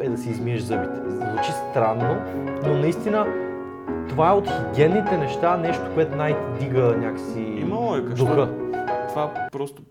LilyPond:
<<
  \new Staff \with { instrumentName = "Felt piano" } { \time 3/4 \key b \major \tempo 4 = 95 << { r4 fis''8. fis''16 gis''8. e''16 | fis''8. cis''16 dis''8. cis''16 ais'8. r16 | r4 fis''8. fis''16 gis''8. e''16 | fis''8. cis''16 dis''8. cis''16 ais'8. r16 |
r4 fis''8. fis''16 gis''8. fis''16 | } \\ { r4 <b' cis''>4 <b' cis''>4 | <ais' cis''>4 <fis' ais'>4 <cis' fis'>4 | r4 <b' cis''>4 <b' cis''>4 | <b' cis''>4 <gis' ais'>4 cis'4 |
r4 <b' dis''>4 <b' dis''>4 | } >> }
  \new Staff \with { instrumentName = "Felt piano" } { \clef bass \time 3/4 \key b \major b,8 fis8 cis'8 fis'4. | fis,8 cis8 fis8 ais4. | e,8 b,8 e8 gis4. | fis,8 cis8 fis,8 cis8 fis8 ais8 |
b,8 fis8 dis'8 fis'4. | }
>>